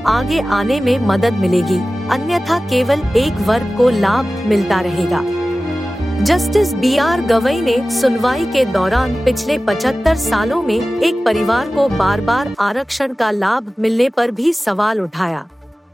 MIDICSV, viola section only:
0, 0, Header, 1, 2, 480
1, 0, Start_track
1, 0, Tempo, 739827
1, 41, Time_signature, 4, 2, 24, 8
1, 8140, End_track
2, 0, Start_track
2, 0, Title_t, "Viola section"
2, 0, Program_c, 0, 48
2, 40, Note_on_c, 0, 74, 42
2, 42, Note_on_c, 0, 67, 43
2, 270, Note_off_c, 0, 67, 0
2, 270, Note_off_c, 0, 74, 0
2, 277, Note_on_c, 0, 67, 33
2, 277, Note_on_c, 0, 74, 37
2, 506, Note_off_c, 0, 67, 0
2, 507, Note_off_c, 0, 74, 0
2, 513, Note_on_c, 0, 67, 39
2, 515, Note_on_c, 0, 74, 38
2, 750, Note_off_c, 0, 74, 0
2, 753, Note_off_c, 0, 67, 0
2, 758, Note_on_c, 0, 74, 35
2, 760, Note_on_c, 0, 67, 36
2, 991, Note_off_c, 0, 67, 0
2, 992, Note_off_c, 0, 74, 0
2, 999, Note_on_c, 0, 67, 40
2, 1000, Note_on_c, 0, 74, 37
2, 1232, Note_off_c, 0, 67, 0
2, 1233, Note_off_c, 0, 74, 0
2, 1240, Note_on_c, 0, 67, 36
2, 1241, Note_on_c, 0, 74, 36
2, 1475, Note_off_c, 0, 67, 0
2, 1475, Note_off_c, 0, 74, 0
2, 1483, Note_on_c, 0, 67, 37
2, 1483, Note_on_c, 0, 74, 39
2, 1711, Note_off_c, 0, 67, 0
2, 1711, Note_off_c, 0, 74, 0
2, 1719, Note_on_c, 0, 67, 43
2, 1719, Note_on_c, 0, 74, 43
2, 1957, Note_off_c, 0, 67, 0
2, 1957, Note_off_c, 0, 74, 0
2, 1965, Note_on_c, 0, 72, 49
2, 1965, Note_on_c, 0, 77, 43
2, 2195, Note_off_c, 0, 72, 0
2, 2196, Note_off_c, 0, 77, 0
2, 2203, Note_on_c, 0, 72, 36
2, 2204, Note_on_c, 0, 77, 38
2, 2436, Note_off_c, 0, 72, 0
2, 2437, Note_off_c, 0, 77, 0
2, 2444, Note_on_c, 0, 72, 39
2, 2445, Note_on_c, 0, 77, 42
2, 2680, Note_off_c, 0, 72, 0
2, 2680, Note_off_c, 0, 77, 0
2, 2689, Note_on_c, 0, 77, 40
2, 2690, Note_on_c, 0, 72, 39
2, 2916, Note_off_c, 0, 77, 0
2, 2918, Note_off_c, 0, 72, 0
2, 2924, Note_on_c, 0, 77, 40
2, 2926, Note_on_c, 0, 72, 42
2, 3155, Note_off_c, 0, 77, 0
2, 3158, Note_off_c, 0, 72, 0
2, 3163, Note_on_c, 0, 77, 39
2, 3165, Note_on_c, 0, 72, 39
2, 3396, Note_off_c, 0, 72, 0
2, 3396, Note_off_c, 0, 77, 0
2, 3404, Note_on_c, 0, 72, 46
2, 3404, Note_on_c, 0, 77, 42
2, 3635, Note_off_c, 0, 72, 0
2, 3636, Note_off_c, 0, 77, 0
2, 3643, Note_on_c, 0, 72, 43
2, 3643, Note_on_c, 0, 77, 46
2, 3879, Note_off_c, 0, 72, 0
2, 3880, Note_off_c, 0, 77, 0
2, 3882, Note_on_c, 0, 67, 49
2, 3883, Note_on_c, 0, 70, 48
2, 4112, Note_off_c, 0, 67, 0
2, 4114, Note_off_c, 0, 70, 0
2, 4120, Note_on_c, 0, 67, 43
2, 4122, Note_on_c, 0, 70, 42
2, 4355, Note_off_c, 0, 67, 0
2, 4359, Note_off_c, 0, 70, 0
2, 4363, Note_on_c, 0, 58, 47
2, 4363, Note_on_c, 0, 67, 45
2, 4592, Note_off_c, 0, 67, 0
2, 4593, Note_off_c, 0, 58, 0
2, 4600, Note_on_c, 0, 67, 43
2, 4601, Note_on_c, 0, 58, 44
2, 4832, Note_off_c, 0, 67, 0
2, 4838, Note_off_c, 0, 58, 0
2, 4840, Note_on_c, 0, 67, 46
2, 4842, Note_on_c, 0, 70, 44
2, 5078, Note_off_c, 0, 67, 0
2, 5079, Note_off_c, 0, 70, 0
2, 5087, Note_on_c, 0, 67, 42
2, 5087, Note_on_c, 0, 70, 43
2, 5316, Note_off_c, 0, 70, 0
2, 5317, Note_off_c, 0, 67, 0
2, 5323, Note_on_c, 0, 70, 44
2, 5325, Note_on_c, 0, 67, 46
2, 5555, Note_off_c, 0, 70, 0
2, 5556, Note_off_c, 0, 67, 0
2, 5563, Note_on_c, 0, 70, 46
2, 5564, Note_on_c, 0, 67, 47
2, 5799, Note_off_c, 0, 70, 0
2, 5800, Note_off_c, 0, 67, 0
2, 5805, Note_on_c, 0, 69, 63
2, 5806, Note_on_c, 0, 74, 67
2, 5917, Note_off_c, 0, 69, 0
2, 5917, Note_off_c, 0, 74, 0
2, 5925, Note_on_c, 0, 69, 43
2, 5926, Note_off_c, 0, 69, 0
2, 5926, Note_on_c, 0, 69, 42
2, 5974, Note_off_c, 0, 69, 0
2, 6042, Note_on_c, 0, 65, 36
2, 6043, Note_on_c, 0, 69, 38
2, 6091, Note_off_c, 0, 65, 0
2, 6091, Note_off_c, 0, 69, 0
2, 6163, Note_on_c, 0, 69, 41
2, 6212, Note_off_c, 0, 69, 0
2, 6277, Note_on_c, 0, 69, 59
2, 6277, Note_on_c, 0, 74, 58
2, 6392, Note_off_c, 0, 69, 0
2, 6392, Note_off_c, 0, 74, 0
2, 6402, Note_on_c, 0, 69, 37
2, 6403, Note_off_c, 0, 69, 0
2, 6403, Note_on_c, 0, 69, 39
2, 6451, Note_off_c, 0, 69, 0
2, 6526, Note_on_c, 0, 65, 36
2, 6527, Note_on_c, 0, 69, 43
2, 6574, Note_off_c, 0, 65, 0
2, 6574, Note_off_c, 0, 69, 0
2, 6646, Note_on_c, 0, 69, 56
2, 6648, Note_on_c, 0, 74, 52
2, 6755, Note_off_c, 0, 69, 0
2, 6758, Note_off_c, 0, 74, 0
2, 6763, Note_on_c, 0, 69, 40
2, 6811, Note_off_c, 0, 69, 0
2, 6999, Note_on_c, 0, 74, 49
2, 7001, Note_on_c, 0, 69, 47
2, 7113, Note_off_c, 0, 74, 0
2, 7114, Note_off_c, 0, 69, 0
2, 7125, Note_on_c, 0, 69, 48
2, 7128, Note_off_c, 0, 69, 0
2, 7128, Note_on_c, 0, 69, 41
2, 7175, Note_off_c, 0, 69, 0
2, 7362, Note_on_c, 0, 69, 49
2, 7363, Note_on_c, 0, 74, 56
2, 7474, Note_off_c, 0, 69, 0
2, 7475, Note_off_c, 0, 74, 0
2, 7483, Note_on_c, 0, 69, 50
2, 7531, Note_off_c, 0, 69, 0
2, 7601, Note_on_c, 0, 69, 43
2, 7602, Note_on_c, 0, 65, 44
2, 7650, Note_off_c, 0, 65, 0
2, 7650, Note_off_c, 0, 69, 0
2, 7719, Note_on_c, 0, 70, 53
2, 7719, Note_on_c, 0, 74, 50
2, 7832, Note_off_c, 0, 70, 0
2, 7832, Note_off_c, 0, 74, 0
2, 7840, Note_on_c, 0, 70, 38
2, 7889, Note_off_c, 0, 70, 0
2, 7960, Note_on_c, 0, 70, 39
2, 7962, Note_on_c, 0, 67, 32
2, 8009, Note_off_c, 0, 70, 0
2, 8010, Note_off_c, 0, 67, 0
2, 8083, Note_on_c, 0, 70, 34
2, 8085, Note_off_c, 0, 70, 0
2, 8085, Note_on_c, 0, 70, 40
2, 8133, Note_off_c, 0, 70, 0
2, 8140, End_track
0, 0, End_of_file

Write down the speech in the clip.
आगे आने में मदद मिलेगी, अन्यथा केवल एक वर्ग को लाभ मिलता रहेगा। जस्टिस बी आर गवई ने सुनवाई के दौरान पिछले 75 सालों में एक परिवार को बार बार आरक्षण का लाभ मिलने पर भी सवाल उठाया।